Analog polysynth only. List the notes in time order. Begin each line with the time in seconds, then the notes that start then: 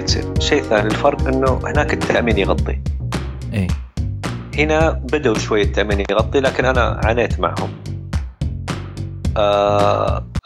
Already playing: C#4 D#4 F#4 A#4
0.35 C4 D#4 G4 A#4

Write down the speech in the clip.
تصير. الشيء الثاني الفرق إنه هناك التأمين يغطي. إيه. هنا بدأوا شوية التأمين يغطي لكن أنا عانيت معهم. آه